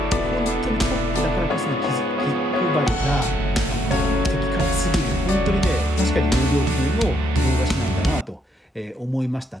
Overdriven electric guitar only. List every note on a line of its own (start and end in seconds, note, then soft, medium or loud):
0.00 0.11 A3 soft
0.00 0.12 D4 medium
0.00 0.12 E4 soft
0.00 0.11 A4 medium
0.11 0.46 E3 medium
0.11 0.46 B3 medium
0.11 0.46 D4 medium
0.11 0.44 A4 medium
0.46 0.80 B3 soft
0.46 0.81 D4 medium
0.46 0.80 A4 soft
0.80 1.15 E3 medium
0.80 1.15 B3 medium
0.80 1.15 D4 medium
0.80 1.13 A4 medium
1.15 1.49 B3 soft
1.15 1.50 D4 medium
1.15 1.49 A4 medium
1.49 1.84 C#3 medium
1.49 1.84 F3 medium
1.49 1.84 B3 medium
1.49 1.84 C#4 medium
1.49 1.82 G#4 medium
1.83 2.18 B3 soft
1.83 2.19 C#4 soft
1.83 2.18 G#4 medium
2.18 2.53 F3 medium
2.18 2.53 B3 medium
2.18 2.52 C#4 medium
2.18 2.51 G#4 medium
2.52 2.88 B3 soft
2.52 2.88 C#4 medium
2.52 2.87 G#4 medium
2.87 3.22 F#2 medium
2.87 3.22 C#3 medium
2.87 3.22 F#3 medium
2.87 3.23 A3 medium
2.87 3.21 C#4 loud
2.87 3.20 F#4 medium
3.22 3.55 F#3 soft
3.22 3.56 A3 soft
3.22 3.57 C#4 medium
3.22 3.56 F#4 medium
3.56 3.91 F#3 medium
3.56 3.91 A3 medium
3.56 3.91 C#4 medium
3.56 3.89 F#4 medium
3.91 4.25 F#3 soft
3.91 4.25 A3 medium
3.91 4.26 C#4 medium
3.91 4.25 F#4 medium
4.25 4.60 F#2 medium
4.25 4.60 C#3 medium
4.25 4.60 F#3 medium
4.25 4.60 A3 medium
4.25 4.59 C#4 medium
4.25 4.58 F#4 medium
4.59 4.93 F#3 soft
4.59 4.94 A3 soft
4.59 4.95 C#4 medium
4.59 4.94 F#4 medium
4.94 5.29 F#3 medium
4.94 5.29 A3 medium
4.94 5.28 C#4 medium
4.94 5.27 F#4 medium
5.28 5.62 F#3 medium
5.28 5.63 A3 medium
5.28 5.64 C#4 medium
5.28 5.63 F#4 medium
5.63 5.98 D3 medium
5.63 5.98 F#3 medium
5.63 5.98 A3 loud
5.63 5.98 D4 medium
5.63 5.96 F#4 loud
5.97 6.31 A3 soft
5.97 6.32 D4 soft
5.97 6.32 F#4 soft
6.31 6.66 F#3 medium
6.31 6.67 A3 medium
6.31 6.66 D4 medium
6.31 6.65 F#4 medium
6.66 7.01 A3 soft
6.66 7.01 D4 medium
6.66 7.01 F#4 medium
7.01 7.35 D3 medium
7.01 7.36 F#3 medium
7.01 7.36 A3 medium
7.01 7.35 D4 medium
7.01 7.34 F#4 medium
7.35 7.69 A3 medium
7.35 7.71 D4 soft
7.35 7.70 F#4 medium
7.69 8.04 F#3 medium
7.69 8.05 A3 medium
7.69 8.04 D4 medium
7.69 8.03 F#4 medium
8.04 8.21 B3 soft
8.04 8.21 D4 soft
8.04 8.21 F#4 medium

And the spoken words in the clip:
本当にトップだからこその気気配りがあの的確すぎる本当にね確かに有料級の動画誌なんだなと、えー、思いました。